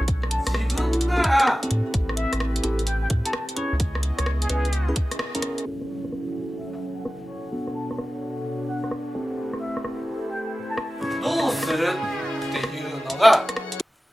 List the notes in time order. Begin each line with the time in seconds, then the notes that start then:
0.00 B1
0.08 C#4 D4 F#4 A4, kick, closed hi-hat
0.23 cross-stick
0.31 A5, closed hi-hat
0.47 B1 A5, cross-stick, closed hi-hat
0.54 cross-stick
0.70 closed hi-hat
0.78 B1 B3 D4 F#4 A4, closed hi-hat
0.93 closed hi-hat
1.01 closed hi-hat
1.17 B3 D4 F#4 A4
1.24 F#5, kick, closed hi-hat
1.40 F#5, cross-stick, closed hi-hat
1.47 cross-stick
1.63 C4 E4 G4 A4, closed hi-hat
1.71 A2 C4 E4 G4 B4, closed hi-hat
1.94 A1, kick, closed hi-hat
2.09 cross-stick
2.17 E5, closed hi-hat
2.33 A1, cross-stick, closed hi-hat
2.40 cross-stick
2.56 closed hi-hat
2.64 A1 C4 E4 G4 A4, closed hi-hat
2.79 closed hi-hat
2.87 G5, closed hi-hat
3.03 G5
3.10 A2, kick, closed hi-hat
3.26 C4 E4 G4 A4 A5, closed hi-hat
3.33 A5, cross-stick
3.49 closed hi-hat
3.56 B3 C#4 E4 G#4 B4 C#5 D#5, closed hi-hat
3.72 C#2
3.80 kick, closed hi-hat
3.95 cross-stick
4.03 closed hi-hat
4.19 C#2 C#5, cross-stick, closed hi-hat
4.26 cross-stick
4.42 G#4, closed hi-hat
4.50 C#2 C#4 E4 G#4 B4, closed hi-hat
4.65 closed hi-hat
4.73 closed hi-hat
4.88 C#4 E4 G#4 B4
4.96 kick, closed hi-hat
5.11 cross-stick, closed hi-hat
5.19 cross-stick
5.35 C#4 E4 G#4 A#4, closed hi-hat
5.42 cross-stick, closed hi-hat
5.58 closed hi-hat
5.66 F#3 C#4 E4 F#4 A4 F#5 G#5, crash, downlifter
5.81 cross-stick
5.89 C#5
6.05 cross-stick
6.12 cross-stick
6.59 E5
6.74 E5
6.98 F#5
7.05 F#5, cross-stick
7.29 C#5
7.52 B2 B3 D4 F#4 A4 C#5
7.67 cross-stick
7.75 A5
7.91 A5, cross-stick
7.98 cross-stick
8.26 D4
8.68 F#5
8.84 F#5, cross-stick
8.91 cross-stick
9.15 A3 C4 E4 G4 A4 B4 C5
9.53 cross-stick
9.61 E5
9.70 E4
9.77 cross-stick
9.84 cross-stick
10.31 G5
10.47 G5
10.70 A5
10.77 A5, cross-stick
11.01 C#3 C#4 E4 G#4 B4 C#5 D#5
11.22 G#4
11.40 cross-stick
11.63 C#5, cross-stick
11.70 cross-stick
11.86 G#4
11.94 G#4
12.56 cross-stick
12.63 cross-stick
13.10 F#3 E4 G#4 A4 C#5 F#5, closed hi-hat, riser
13.25 cross-stick
13.33 C#5, closed hi-hat
13.49 cross-stick, closed hi-hat
13.55 C#5, cross-stick
13.72 closed hi-hat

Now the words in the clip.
自分ならどうするっていうのが